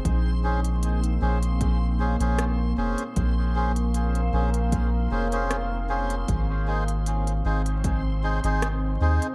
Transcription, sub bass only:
X:1
M:4/4
L:1/16
Q:"Swing 16ths" 1/4=77
K:Bbm
V:1 name="Sub bass" clef=bass
B,,,6 B,,,4- B,,, B,,,3 F,,, z | B,,,6 B,,,4 F,,,6 | A,,,6 A,,,4- A,,, A,,,3 E,, z |]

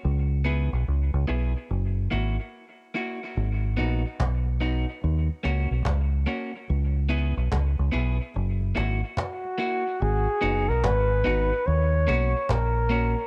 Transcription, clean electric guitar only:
X:1
M:4/4
L:1/16
Q:"Swing 16ths" 1/4=72
K:G#m
V:1 name="Clean electric guitar"
z2 [B,EG] z3 [B,EG] z3 [A,EF] z3 [A,EF] z | z2 [B,DF] z3 [B,DF] z3 [A,CF] z3 [A,CF] z | z2 [B,EG] z3 [B,EG] z3 [A,EF] z3 [A,EF] z | z2 [B,DF] z3 [B,DF] z3 [A,CF] z3 [A,CF] z |]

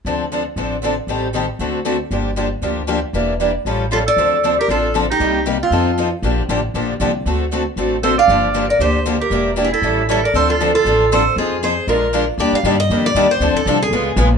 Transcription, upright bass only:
X:1
M:4/4
L:1/8
Q:"Swing" 1/4=234
K:Dm
V:1 name="Upright bass" clef=bass
D,,4 A,,,4 | A,,,4 D,,4 | G,,,4 D,,4 | E,,,4 A,,,4 |
D,,4 A,,,4 | C,,4 F,,4 | B,,,2 A,,,2 B,,,2 C,,2 | D,,4 A,,,4 |
G,,,4 D,,4 | E,,,4 A,,,4 | D,,4 A,,,4 | F,,4 B,,,4 |
_E,, z G,,2 F,,2 E,,2 | D,, z C,,2 ^C,,2 B,,,2 |]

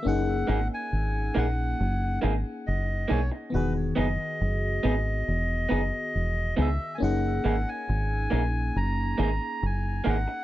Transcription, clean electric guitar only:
X:1
M:4/4
L:1/8
Q:1/4=69
K:F#mix
V:1 name="Clean electric guitar"
z [A,DG] z [A,DG] z [A,DG] z [A,DG] | z [B,DG] z [B,DG] z [B,DG] z [B,DG] | z [A,DG] z [A,DG] z [A,DG] z [A,DG] |]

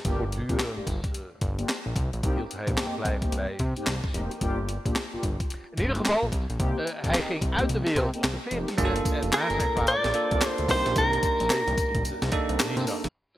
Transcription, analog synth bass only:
X:1
M:4/4
L:1/16
Q:"Swing 16ths" 1/4=110
K:Cdor
V:1 name="Analog synth bass" clef=bass
G,,,3 B,,, z G,,, G,,, z3 G,,,2 z B,,, C,, B,,, | C,, z2 B,,, z2 C,,2 C,, z C, z C,, z F,,, z | G,,,3 B,,, z G,,, G,,, z3 G,,,2 z B,,, C,, B,,, | C,, z2 B,,, z2 C,,2 C,, z C, z C,, z F,,, z |
G,,,2 z F,,, z G,,, z G,,, B,,, B,,, z C,, z D,, C,, B,,, | C,,2 z B,,, z C,, z B,,, C,, C,, z C,, z C, z F,,, |]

